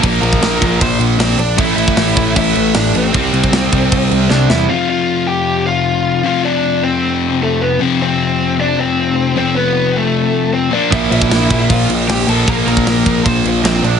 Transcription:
<<
  \new Staff \with { instrumentName = "Lead electric guitar" } { \time 4/4 \key f \lydian \tempo 4 = 154 <bes' bes''>8 <bes' bes''>4. <c'' c'''>8 r8 <c' c''>8 <d' d''>8 | <e' e''>8 <e' e''>4. <e' e''>4 <d' d''>8 <c' c''>8~ | <c' c''>2. <d' d''>8 <e' e''>8 | <f' f''>8 <f' f''>4 <g' g''>4 <f' f''>4. |
<f' f''>8 <d' d''>4 <c' c''>4. <a a'>8 <b b'>8 | <c' c''>8 <c' c''>4. <d' d''>8 <c' c''>4. | <c' c''>8 <b b'>4 <a a'>4. <c' c''>8 <d' d''>8 | <e' e''>8 <e' e''>4. <f' f''>8 r8 <g' g''>8 <a' a''>8 |
<bes' bes''>8 <bes' bes''>4. <c'' c'''>8 r8 <c' c''>8 <d' d''>8 | }
  \new Staff \with { instrumentName = "Overdriven electric guitar" } { \clef bass \time 4/4 \key f \lydian <bes, f bes>2.~ <bes, f bes>8 r8 | <a, e a>1 | <c g c'>1 | r1 |
r1 | r1 | r1 | <bes, f bes>1 |
<bes, f bes>1 | }
  \new Staff \with { instrumentName = "Distorted electric guitar" } { \clef bass \time 4/4 \key f \lydian <bes, f bes>2.~ <bes, f bes>8 r8 | <a, e a>1 | <c g c'>1 | <f, c f>1 |
<f, c f>1 | <f, c f>1 | <f, c f>2.~ <f, c f>8 <bes, f bes>8~ | <bes, f bes>2.~ <bes, f bes>8 <bes, f bes>8~ |
<bes, f bes>2.~ <bes, f bes>8 r8 | }
  \new Staff \with { instrumentName = "Picked electric bass" } { \clef bass \time 4/4 \key f \lydian bes,,8 bes,,8 bes,,8 bes,,8 bes,,8 bes,,8 bes,,8 bes,,8 | a,,8 a,,8 a,,8 a,,8 a,,8 a,,8 a,,8 a,,8 | c,8 c,8 c,8 c,8 c,8 c,8 c,8 e,8 | r1 |
r1 | r1 | r1 | bes,,8 bes,,8 bes,,8 bes,,8 bes,,8 bes,,8 bes,,8 bes,,8 |
bes,,8 bes,,8 bes,,8 bes,,8 bes,,8 bes,,8 bes,,8 bes,,8 | }
  \new DrumStaff \with { instrumentName = "Drums" } \drummode { \time 4/4 <cymc bd>8 cymc16 bd16 <cymc sn>8 <cymc bd>8 <cymc bd>8 cymc8 <cymc sn>8 cymc8 | <cymc bd>8 cymc16 bd16 <cymc sn>8 <cymc bd>8 <cymc bd>8 cymc8 <cymc sn>8 cymc8 | <cymc bd>8 cymc16 bd16 <cymc sn>8 <cymc bd>8 <cymc bd>8 cymc8 sn8 sn8 | r4 r4 r4 r4 |
r4 r4 r4 r4 | r4 r4 r4 r4 | r4 r4 r4 r4 | <cymc bd>8 cymc16 bd16 <cymc sn>8 <cymc bd>8 <cymc bd>8 cymc8 <cymc sn>8 cymc8 |
<cymc bd>8 cymc16 bd16 <cymc sn>8 <cymc bd>8 <cymc bd>8 cymc8 <cymc sn>8 cymc8 | }
>>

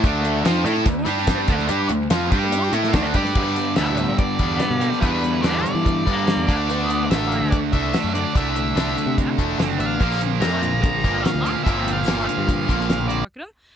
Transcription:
<<
  \new Staff \with { instrumentName = "Lead electric guitar" } { \time 4/4 \key g \major \tempo 4 = 145 r1 | r2. r8 d''8~ | d''4 e''4 d''2 | b'4 d''8 d''2 d''8~ |
\tuplet 3/2 { d''4~ d''16 d''16 } e''4 d''8 e''4 d''8 | e''2 r4. f''8~ | f''8 r8 bes''4 bes''4 f''4 | e''8. f''8. f''2 d''8 | }
  \new Staff \with { instrumentName = "Distorted electric guitar" } { \time 4/4 \key g \major <d a d'>4 <f c' f'>8 <a e' a'>8 <d a>8 <g d' g'>4 <d a d'>8 | <g d' g'>8 <d a>8 <f c' f'>8 <g d' g'>4 <a e' a'>8 <d a d'>8 <g d' g'>8 | <g b d'>8 <g b>8 <g b d'>8 <g b>8 <g b>8 <g b d'>8 <g b>8 <g b>8 | <g b d'>8 <g b>8 <g b d'>8 <g b>8 <g b>8 <g b d'>8 <g b>8 <d a d'>8 |
<d a d'>8 <d a>8 <d a d'>8 <d a>8 <d a>8 <d a d'>8 <d a>8 <d a>8 | <d a d'>8 <d a>8 <d a d'>8 <d a>8 <d a>8 <d a d'>8 <d a>8 <d a>8 | <bes, d bes>8 <bes, d>8 <bes, d bes>8 <bes, d>8 <bes, d>8 <bes, d bes>8 <bes, d>8 <bes, d>8 | <bes, d bes>8 <bes, d>8 <bes, d bes>8 <bes, d>8 <bes, d>8 <bes, d bes>8 <bes, d>8 <bes, d>8 | }
  \new Staff \with { instrumentName = "Distorted electric guitar" } { \time 4/4 \key g \major <d a d'>4 <f c' f'>8 <a e' a'>8 <d a>8 <g d' g'>4 <d a d'>8 | <g d' g'>8 <d a>8 <f c' f'>8 <g d' g'>4 <a e' a'>8 <d a d'>8 <g d' g'>8 | <g, d g>2.~ <g, d g>8 <g, d g>8 | <g, d g>2.~ <g, d g>8 <d a d'>8~ |
<d a d'>2. <d a d'>8 <d a d'>8~ | <d a d'>2. <d a d'>8 r8 | <bes, f bes>2.~ <bes, f bes>8 <bes, f bes>8 | <bes, f bes>2.~ <bes, f bes>8 <bes, f bes>8 | }
  \new Staff \with { instrumentName = "Picked electric bass" } { \clef bass \time 4/4 \key g \major d,4 f,8 a,8 d,8 g,4 d,8 | g,8 d,8 f,8 g,4 a,8 d,8 g,8 | g,4 d,8. g,8. e,8 r16 b,8 r16 | e,4 e,8 r16 e8. g,8. e,16 d,8~ |
d,4 a,,8. d,8. c,8 r16 fis,8 r16 | c,4 c,8 r16 c8. e,,8 fis,,8 a,,8 | bes,,4 f,8. bes,,8. g,,8 r16 d,8 r16 | g,,4 g,,8 r16 g,8. bes,,8. bes,,8. | }
  \new DrumStaff \with { instrumentName = "Drums" } \drummode { \time 4/4 <hh bd>8 hh8 <hh sn>8 hh8 <hh bd>8 hh8 <hh bd sn>8 <hh bd>16 sn16 | hh8 hh8 <hh sn>8 <hh bd>8 hh8 hh16 sn16 <hh bd sn>16 sn16 <hh bd>16 sn16 | <cymc bd>8 hh8 <hh sn>8 hh8 <hh bd>8 <hh bd>8 <hh sn>8 hh16 sn16 | <hh bd>8 hh8 <hh sn>8 hh8 <hh bd>8 <hh bd>8 <hh sn>8 <hh bd>8 |
hh8 hh8 <hh sn>8 hh8 <hh bd>8 <hh bd>8 <hh sn>8 hh8 | <hh bd>8 hh8 <hh sn>8 hh8 <hh bd>8 <hh bd>8 <hh sn>8 hh8 | <hh bd>8 hh8 <hh sn>8 hh8 <hh bd>8 <hh bd>8 <hh sn>8 hh8 | <hh bd>8 hh8 <hh sn>8 hh8 <hh bd>8 <hh bd>16 sn16 <hh sn>8 hh8 | }
>>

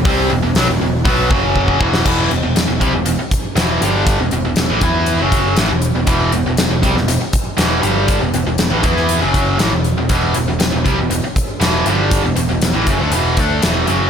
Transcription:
<<
  \new Staff \with { instrumentName = "Distorted electric guitar" } { \clef bass \time 4/4 \key e \minor \tempo 4 = 119 <c g c'>8 <e, b,>16 <e, b,>16 <b, fis>16 <e, b,>16 <e, b,>8 <b, fis b>8 <fis, cis fis>4 <e, b, e>8 | <e, b, e>8 <e, b,>16 <e, b,>16 <e, b,>16 <e, b,>16 <c g>16 <e, b,>16 <e, b,>16 r8. <e, b, e>8 <g, d g>8~ | <g, d g>16 <e, b,>16 <e, b,>16 <e, b,>16 <e, b,>16 <a, e>16 <e b e'>8. <fis, cis fis>8. <a, e>16 <e, b,>8 <e, b,>16 | <e, b, e>8 <e, b,>16 <e, b,>16 <e, b,>16 <e, b,>16 <c g>16 <e, b,>16 <e, b,>16 r8. <e, b, e>8 <g, d g>8~ |
<g, d g>16 <e, b,>16 <e, b,>16 <e, b,>16 <e, b,>16 <a, e>16 <e b e'>8. <fis, cis fis>8. <a, e>16 <e, b,>8 <e, b,>16 | <e, b, e>8 <e, b,>16 <e, b,>16 <e, b,>16 <e, b,>16 <c g>16 <e, b,>16 <e, b,>16 r8. <e, b, e>8 <g, d g>8~ | <g, d g>16 <e, b,>16 <e, b,>16 <e, b,>16 <e, b,>16 <a, e>16 <fis, cis>16 <d a>16 <e, b, e>8 <d a d'>8 <e, b, e>8 <fis, cis fis>8 | }
  \new Staff \with { instrumentName = "Picked electric bass" } { \clef bass \time 4/4 \key e \minor c,8 e,,16 e,,16 b,,16 e,,16 e,,8 b,,8 fis,,4 e,,8 | e,,8 e,,16 e,,16 e,,16 e,,16 c,16 e,,16 e,,16 r8. e,,8 g,,8~ | g,,16 e,,16 e,,16 e,,16 e,,16 a,,16 e,8. fis,,8. a,,16 e,,8 e,,16 | e,,8 e,,16 e,,16 e,,16 e,,16 c,16 e,,16 e,,16 r8. e,,8 g,,8~ |
g,,16 e,,16 e,,16 e,,16 e,,16 a,,16 e,8. fis,,8. a,,16 e,,8 e,,16 | e,,8 e,,16 e,,16 e,,16 e,,16 c,16 e,,16 e,,16 r8. e,,8 g,,8~ | g,,16 e,,16 e,,16 e,,16 e,,16 a,,16 fis,,16 d,16 e,,8 d,8 e,,8 fis,,8 | }
  \new DrumStaff \with { instrumentName = "Drums" } \drummode { \time 4/4 <hho bd>4 <hho sn>4 <hho bd>8 bd8 bd16 bd16 bd16 sn16 | <cymc bd>8 hh8 <hh sn>8 <hh bd>8 hh8 <hh bd>8 <hh sn>8 hh8 | <hh bd>8 hh8 <hh sn>8 <hh bd>8 hh8 <hh bd>8 <hh sn>8 hh8 | <hh bd>8 hh8 <hh sn>8 <hh bd>16 sn16 hh8 <hh bd>8 <hh sn>8 hh8 |
<hh bd>8 hh8 <hh sn>8 <hh bd>16 sn16 hh8 <hh bd>8 <hh sn>8 hh8 | <hh bd>8 hh8 <hh sn>8 <hh bd>8 hh8 <hh bd>8 <hh sn>8 hh8 | <hh bd>8 hh8 <hh sn>8 <hh bd>8 hh8 <hh bd>8 <hh sn>8 hh8 | }
>>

